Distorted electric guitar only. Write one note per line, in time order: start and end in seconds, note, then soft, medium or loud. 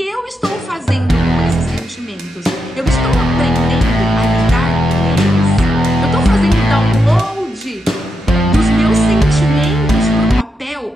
1.09 1.50 E2 loud
1.52 1.72 E2 medium
2.87 3.12 C3 medium
3.13 3.80 E2 loud
3.81 4.48 A2 loud
4.49 5.16 E2 medium
5.17 5.57 G2 medium
5.58 6.24 E2 loud
6.25 6.50 G2 loud
6.51 6.92 A2 loud
6.93 7.14 A2 medium
8.28 8.53 F3 loud
8.54 9.21 A2 loud
9.21 9.88 D3 loud
9.90 10.30 A2 loud
10.31 10.41 B2 medium